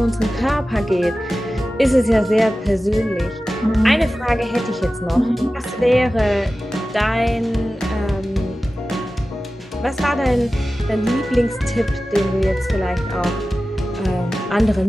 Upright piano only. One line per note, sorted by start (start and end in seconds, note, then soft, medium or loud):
0.00 0.45 C#3 medium
0.00 0.24 C#4 medium
0.00 0.24 F4 medium
0.00 0.24 G#4 medium
0.00 0.25 F5 medium
0.35 0.65 C#4 medium
0.35 0.65 F4 medium
0.35 0.65 G#4 medium
0.35 0.66 F5 medium
0.75 0.95 C#4 medium
0.75 0.96 F4 medium
0.75 0.96 G#4 medium
0.75 0.97 F5 medium
1.02 1.33 C#4 medium
1.02 1.33 F4 medium
1.02 1.33 G#4 medium
1.02 1.33 F5 medium
1.43 1.73 C#4 medium
1.43 1.74 F4 medium
1.43 1.74 G#4 medium
1.43 1.74 F5 medium
1.84 2.62 D#3 medium
1.84 2.04 C#4 medium
1.84 2.05 F#4 medium
1.84 2.05 A#4 medium
1.84 2.05 D#5 medium
2.11 2.41 C#4 medium
2.11 2.42 F#4 medium
2.11 2.42 A#4 medium
2.11 2.42 D#5 medium
2.51 2.82 C#4 medium
2.51 2.82 F#4 medium
2.51 2.82 A#4 medium
2.51 2.83 D#5 loud
2.93 3.13 C#4 medium
2.93 3.13 F#4 medium
2.93 3.13 A#4 medium
2.93 3.14 D#5 medium
3.20 3.50 C#4 medium
3.20 3.50 F#4 medium
3.20 3.50 A#4 medium
3.20 3.50 D#5 medium
3.60 3.90 C#4 medium
3.60 3.91 F#4 medium
3.60 3.91 A#4 medium
3.60 3.91 D#5 medium
4.00 4.79 D#3 medium
4.00 4.21 C#4 medium
4.00 4.21 F#4 medium
4.00 4.21 A#4 medium
4.00 4.22 D#5 medium
4.28 4.58 C#4 medium
4.28 4.59 F#4 medium
4.28 4.59 A#4 medium
4.28 4.59 D#5 medium
4.69 4.99 C#4 medium
4.69 4.99 F#4 medium
4.69 4.99 A#4 medium
4.69 5.00 D#5 medium
5.10 5.30 C#4 medium
5.10 5.30 F#4 medium
5.10 5.30 A#4 medium
5.10 5.31 D#5 medium
5.37 5.67 C#4 medium
5.37 5.67 F#4 medium
5.37 5.67 A#4 medium
5.37 5.68 D#5 medium
5.77 6.07 C#4 medium
5.77 6.08 F#4 medium
5.77 6.08 A#4 medium
5.77 6.08 D#5 loud
6.19 6.96 D#3 medium
6.19 6.48 C#4 medium
6.19 6.49 D#4 medium
6.19 6.49 F#4 medium
6.19 6.49 A#4 medium
6.19 6.49 D#5 loud
6.60 6.99 C#4 medium
6.60 6.99 D#4 medium
6.60 6.99 F#4 medium
6.60 7.00 A#4 medium
6.60 7.00 D#5 medium
7.13 7.43 C#4 medium
7.13 7.43 D#4 medium
7.13 7.44 F#4 medium
7.13 7.44 A#4 medium
7.13 7.44 F#5 medium
7.54 7.84 C#4 medium
7.54 7.84 D#4 medium
7.54 7.84 F#4 medium
7.54 7.84 A#4 medium
7.54 7.85 D#5 loud
7.94 8.24 C#4 loud
7.94 8.25 D#4 medium
7.94 8.25 F#4 medium
7.94 8.25 A#4 medium
7.94 8.25 D#5 loud
8.36 9.14 D#3 medium
8.36 8.65 C#4 medium
8.36 8.66 D#4 medium
8.36 8.66 F#4 medium
8.36 8.66 A#4 medium
8.36 8.66 D#5 loud
8.76 9.16 C#4 medium
8.76 9.16 D#4 medium
8.76 9.16 F#4 medium
8.76 9.16 A#4 medium
8.76 9.16 F5 loud
9.30 9.60 C#4 loud
9.30 9.60 D#4 medium
9.30 9.60 F#4 medium
9.30 9.61 A#4 medium
9.30 9.61 D#5 loud
9.71 10.01 C#4 medium
9.71 10.01 D#4 medium
9.71 10.01 F#4 medium
9.71 10.01 A#4 medium
9.71 10.02 D#5 loud
9.71 9.97 G#5 medium
9.99 10.24 F#5 medium
10.11 10.41 C#4 loud
10.11 10.41 D#4 medium
10.11 10.42 F#4 medium
10.11 10.42 A#4 medium
10.11 10.42 F5 loud
10.27 10.51 D#5 medium
10.52 11.30 C#3 medium
10.52 10.82 F4 medium
10.52 10.83 G#4 medium
10.52 10.83 C#5 loud
10.93 11.13 F4 medium
10.93 11.13 G#4 medium
10.93 11.14 C#5 medium
11.20 11.50 F4 medium
11.20 11.50 G#4 medium
11.20 11.51 C#5 medium
11.61 11.81 F4 medium
11.61 11.81 G#4 medium
11.61 11.82 C#5 medium
11.88 12.18 F4 medium
11.88 12.18 G#4 medium
11.88 12.19 C#5 medium
12.29 12.59 F4 medium
12.29 12.59 G#4 medium
12.29 12.60 C#5 medium
12.70 13.48 C#3 medium
12.70 12.99 F4 medium
12.70 13.00 G#4 medium
12.70 13.00 C#5 medium
13.10 13.30 F4 medium
13.10 13.31 G#4 medium
13.10 13.31 C#5 medium
13.38 13.67 F4 medium
13.38 13.68 G#4 medium
13.38 13.68 C#5 medium
13.79 13.98 F4 medium
13.79 13.99 G#4 medium
13.79 13.99 C#5 medium
14.05 14.35 F4 medium
14.05 14.36 G#4 medium
14.05 14.36 C#5 loud
14.46 14.76 F4 loud
14.46 14.76 G#4 medium
14.46 14.76 C#5 loud